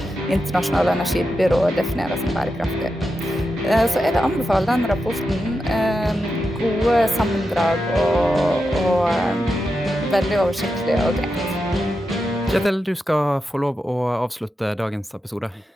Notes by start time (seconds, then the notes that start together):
0.00 G2 D3
0.17 G2 D3 G3
0.35 G2 D3, kick, crash
0.54 G2 D3 G3
0.73 A#2 F3 A#3, kick, snare, crash
0.92 F3 C4 F4
1.10 C3 E3 G3, kick, crash
1.30 C3 E3
1.47 C3 E3, kick, crash
1.52 snare
1.68 C3 E3 G3
1.88 C3 E3, kick, crash
2.07 C3 E3 G3
2.27 C3 E3, kick, snare, crash
2.46 C3 E3
2.64 C3 E3 G3, kick, crash
2.83 C3 E3
3.00 C3 E3, kick, snare, crash
3.21 C3 E3 G3
3.38 C3 E3, kick, crash
3.57 C3 E3 G3
3.75 F3 C4 F4, kick, snare, crash
3.94 G3 D4 G4
4.13 C3 E3 G3, kick, crash
4.32 C3 E3
4.52 C3 E3, kick, snare, crash
4.71 C3 E3 G3
4.89 C3 E3, kick, crash
5.09 C3 E3 G3
5.28 C3 E3, kick, snare, crash
5.46 C3 E3
5.64 C3 E3 G3, kick, crash
5.85 C3 E3
6.03 C3 E3, kick, crash
6.07 snare
6.24 C3 E3 G3
6.42 C3 E3, kick, crash
6.60 C3 E3 G3
6.80 D#3 A#3 D#4, kick, snare, crash
6.99 A#2 F3 A#3
7.17 G2 G3, kick, snare, crash
7.37 G2
7.56 A#2 A#3, snare, open hi-hat
7.94 G2 G3, kick, snare, open hi-hat
8.14 D3 D4, kick
8.35 snare, open hi-hat
8.50 C3 C4
8.71 G2 G3, kick, open hi-hat
8.75 snare
8.89 G2
9.07 A#2 A#3, open hi-hat
9.11 snare
9.46 G2 G3, kick, snare, open hi-hat
9.65 D3 D4, kick
9.85 snare, open hi-hat
10.02 C3 C4
10.20 G2 G3, kick, snare, open hi-hat
10.39 G2
10.59 A#2 A#3, snare, open hi-hat
10.95 G2 G3, kick, snare, open hi-hat
11.14 D3 D4, kick
11.33 F2 F3, open hi-hat
11.37 snare
11.51 F3 F4
11.70 G2 G3, kick, snare, open hi-hat
11.91 G2
12.09 A#2 A#3, snare, open hi-hat
12.46 G2 G3, kick, snare, open hi-hat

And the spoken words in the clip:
Internasjonale energibyråer definerer som bærekraftig. Eh, så jeg vil anbefale den rapporten. Eh, gode sammendrag og, og eh, veldig oversiktlig og greit. Kjetil, du skal få lov å avslutte dagens episode.